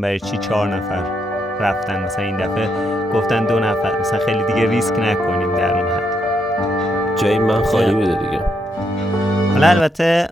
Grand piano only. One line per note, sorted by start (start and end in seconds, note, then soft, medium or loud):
0.22 2.35 G2 soft
0.60 1.18 D4 soft
0.96 1.53 F#4 soft
1.32 1.88 D5 soft
1.68 2.25 F#5 soft
2.03 2.39 D5 soft
2.38 4.47 G2 soft
2.75 3.32 D4 soft
3.10 3.67 G4 soft
3.47 4.03 D5 soft
3.82 4.38 G5 soft
4.17 4.51 D5 soft
4.51 6.54 G2 soft
4.86 5.40 D4 soft
5.20 5.75 F4 soft
5.54 6.09 D5 soft
5.87 6.43 F5 soft
6.23 6.58 D5 soft
6.58 8.72 G2 soft
6.93 7.51 D4 soft
7.30 7.88 G4 soft
7.66 8.25 D5 soft
8.03 8.62 G5 soft
8.41 8.77 D5 soft
8.77 9.12 G2 soft
9.13 9.46 F#4 soft
9.13 9.46 A4 soft
9.49 9.80 D4 soft
9.49 9.80 F#4 soft
9.49 9.80 A4 soft